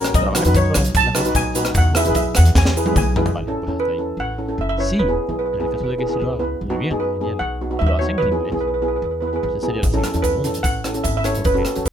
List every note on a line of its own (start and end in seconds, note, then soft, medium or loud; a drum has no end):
0.00 0.14 C#4 medium
0.00 0.14 F#4 medium
0.00 0.14 A#4 medium
0.04 cross-stick medium
0.04 closed hi-hat medium
0.14 0.46 B1 medium
0.14 0.56 D#5 medium
0.14 kick loud
0.14 closed hi-hat medium
0.14 shaker medium
0.35 0.41 D#4 medium
0.35 0.41 F#4 medium
0.35 0.41 B4 medium
0.35 cross-stick medium
0.35 closed hi-hat medium
0.35 shaker loud
0.45 0.71 F#2 medium
0.45 0.88 D#4 medium
0.45 0.88 F#4 medium
0.45 0.88 B4 medium
0.45 closed hi-hat medium
0.55 0.97 C#5 medium
0.55 kick medium
0.55 closed hi-hat medium
0.55 shaker medium
0.74 0.93 B1 loud
0.74 cross-stick medium
0.74 closed hi-hat medium
0.74 shaker loud
0.85 closed hi-hat medium
0.95 1.29 B1 loud
0.95 1.33 A5 medium
0.95 kick loud
0.95 closed hi-hat medium
0.95 shaker medium
1.15 1.21 D#4 medium
1.15 1.21 F#4 medium
1.15 1.21 B4 medium
1.15 cross-stick medium
1.15 closed hi-hat medium
1.15 shaker loud
1.25 1.44 D#4 medium
1.25 1.43 F#4 medium
1.25 1.44 B4 medium
1.25 closed hi-hat medium
1.35 1.69 B1 medium
1.35 1.77 G#5 medium
1.35 kick medium
1.35 closed hi-hat medium
1.35 shaker loud
1.55 1.75 D#4 medium
1.55 1.76 F#4 medium
1.55 1.76 B4 medium
1.55 closed hi-hat medium
1.55 shaker loud
1.65 cross-stick medium
1.65 closed hi-hat medium
1.74 2.09 E2 loud
1.74 1.97 F#5 medium
1.74 kick loud
1.74 closed hi-hat medium
1.74 shaker medium
1.95 2.02 E4 medium
1.95 2.02 G#4 medium
1.95 2.02 B4 medium
1.95 2.15 E5 medium
1.95 cross-stick medium
1.95 closed hi-hat medium
1.95 shaker loud
2.05 2.33 B1 medium
2.05 2.48 E4 medium
2.05 2.48 G#4 medium
2.05 2.49 B4 medium
2.05 closed hi-hat medium
2.15 2.35 E5 medium
2.15 kick medium
2.15 closed hi-hat medium
2.15 shaker medium
2.35 2.54 E2 loud
2.35 2.57 F#5 medium
2.35 cross-stick medium
2.35 closed hi-hat medium
2.35 shaker loud
2.45 closed hi-hat medium
2.55 2.90 E2 medium
2.55 2.96 G#5 medium
2.55 kick loud
2.55 snare medium
2.55 shaker medium
2.65 snare medium
2.77 2.83 E4 medium
2.77 2.83 G#4 medium
2.77 2.83 B4 medium
2.77 shaker loud
2.86 3.04 E4 medium
2.86 3.05 G#4 medium
2.86 3.05 B4 medium
2.86 high tom medium
2.96 3.31 B1 medium
2.96 3.25 G#5 medium
2.96 kick medium
2.96 mid tom medium
2.96 shaker medium
3.16 3.37 E4 medium
3.16 3.37 G#4 medium
3.16 3.37 B4 medium
3.16 floor tom medium
3.26 floor tom medium
3.26 shaker soft
3.37 3.54 A1 medium
3.48 3.60 C#4 medium
3.48 3.59 E4 medium
3.48 3.60 A4 medium
3.67 4.11 E2 medium
3.67 3.86 C#4 medium
3.67 3.86 E4 medium
3.67 3.86 A4 medium
3.80 4.16 B4 medium
3.98 4.22 C#4 medium
3.98 4.23 E4 medium
3.98 4.22 A4 medium
4.17 4.52 A1 medium
4.17 4.60 F#5 medium
4.38 4.44 C#4 medium
4.38 4.44 E4 soft
4.38 4.44 A4 medium
4.48 4.66 C#4 medium
4.48 4.67 E4 medium
4.48 4.66 A4 medium
4.58 4.93 F#1 medium
4.58 4.68 E5 medium
4.69 4.79 E5 medium
4.78 4.97 C#4 medium
4.78 4.96 E4 soft
4.78 4.96 B4 medium
4.78 5.00 C#5 medium
4.99 5.16 E1 medium
4.99 5.38 B4 medium
5.08 5.21 B3 medium
5.08 5.21 E4 medium
5.08 5.21 G#4 medium
5.29 5.72 B1 medium
5.29 5.47 B3 medium
5.29 5.47 E4 medium
5.29 5.47 G#4 medium
5.39 5.45 B4 medium
5.46 5.52 B4 soft
5.53 5.59 B4 soft
5.60 5.84 B3 medium
5.60 5.84 E4 medium
5.60 5.84 G#4 medium
5.60 5.66 B4 soft
5.68 5.74 B4 soft
5.75 5.83 B4 soft
5.80 6.15 E1 medium
5.80 5.89 B4 soft
5.90 5.98 B4 soft
5.98 6.05 B3 medium
5.98 6.05 E4 soft
5.98 6.05 G#4 medium
5.98 6.06 B4 soft
6.07 6.28 B3 medium
6.07 6.28 E4 medium
6.07 6.28 G#4 medium
6.07 6.11 B4 soft
6.13 6.19 B4 soft
6.20 6.56 C#2 medium
6.20 6.28 B4 soft
6.39 6.58 B3 medium
6.39 6.58 E4 medium
6.39 6.58 B4 medium
6.61 6.78 B1 medium
6.70 6.83 B3 medium
6.70 6.83 D#4 medium
6.70 6.83 F#4 medium
6.90 7.34 F#2 medium
6.90 7.09 B3 medium
6.90 7.09 D#4 medium
6.90 7.09 G#4 medium
7.00 7.38 B4 medium
7.21 7.46 B3 medium
7.21 7.45 D#4 medium
7.21 7.46 G#4 medium
7.39 7.76 B1 medium
7.39 7.82 F#5 medium
7.61 7.68 B3 soft
7.61 7.68 D#4 soft
7.61 7.68 F#4 medium
7.70 7.90 B3 medium
7.70 7.89 D#4 soft
7.70 7.90 F#4 medium
7.79 8.17 D#2 medium
7.79 7.85 E5 medium
7.87 7.92 E5 medium
7.99 8.20 B3 medium
7.99 8.20 D#4 medium
7.99 8.20 F#4 medium
7.99 8.21 C#5 medium
8.18 8.58 B4 medium
8.22 8.40 E2 medium
8.31 8.44 B3 medium
8.31 8.44 E4 medium
8.31 8.44 G#4 medium
8.52 8.96 B1 medium
8.52 8.70 B3 medium
8.52 8.70 E4 medium
8.52 8.71 G#4 medium
8.61 8.67 B4 medium
8.68 8.73 B4 soft
8.74 8.81 B4 soft
8.82 9.07 B3 medium
8.82 9.07 E4 medium
8.82 9.07 G#4 medium
8.82 8.87 B4 soft
8.88 8.95 B4 soft
8.96 9.03 B4 soft
9.02 9.38 E2 medium
9.02 9.10 B4 soft
9.11 9.19 B4 soft
9.21 9.29 B3 medium
9.21 9.29 E4 medium
9.21 9.26 B4 soft
9.21 9.29 B4 medium
9.28 9.35 B4 soft
9.33 9.52 B3 medium
9.33 9.52 E4 medium
9.33 9.52 G#4 medium
9.33 9.42 B4 soft
9.43 9.78 B1 medium
9.43 9.51 B4 soft
9.63 9.82 B3 medium
9.63 9.82 E4 medium
9.63 9.82 G#4 medium
9.83 10.01 A1 medium
9.83 kick loud
9.83 closed hi-hat medium
9.83 shaker medium
9.93 10.06 C#4 medium
9.93 10.06 E4 medium
9.93 10.06 A4 medium
9.93 shaker soft
10.04 cross-stick medium
10.04 closed hi-hat medium
10.04 shaker medium
10.14 10.58 E2 medium
10.14 10.33 C#4 medium
10.14 10.33 E4 medium
10.14 10.33 A4 medium
10.14 closed hi-hat soft
10.22 10.65 B4 medium
10.22 kick medium
10.22 closed hi-hat medium
10.22 shaker medium
10.44 10.69 C#4 medium
10.44 10.69 E4 medium
10.44 10.69 A4 medium
10.44 closed hi-hat medium
10.44 shaker medium
10.54 closed hi-hat medium
10.54 shaker soft
10.63 10.99 A1 medium
10.63 11.02 F#5 medium
10.63 kick loud
10.63 closed hi-hat medium
10.63 shaker medium
10.84 10.91 C#4 medium
10.84 10.91 E4 medium
10.84 10.92 A4 medium
10.84 cross-stick medium
10.84 closed hi-hat medium
10.84 shaker medium
10.94 11.13 C#4 medium
10.94 11.13 E4 medium
10.94 11.13 A4 medium
10.94 closed hi-hat soft
11.04 11.40 G#1 medium
11.04 11.15 E5 medium
11.04 kick medium
11.04 closed hi-hat medium
11.04 shaker medium
11.17 11.27 E5 medium
11.24 11.43 C#4 medium
11.24 11.43 E4 medium
11.24 11.43 A4 medium
11.24 11.46 C#5 medium
11.24 cross-stick medium
11.24 closed hi-hat medium
11.24 shaker medium
11.35 closed hi-hat soft
11.44 11.63 F#1 medium
11.44 11.83 B4 medium
11.44 kick medium
11.44 closed hi-hat soft
11.44 shaker medium
11.55 11.67 C#4 medium
11.55 11.68 F#4 medium
11.55 11.68 A4 medium
11.55 shaker soft
11.65 cross-stick medium
11.65 closed hi-hat medium
11.65 shaker medium
11.75 11.88 C#2 medium
11.75 11.88 C#4 medium
11.75 11.88 F#4 medium
11.75 11.88 A4 medium
11.75 closed hi-hat soft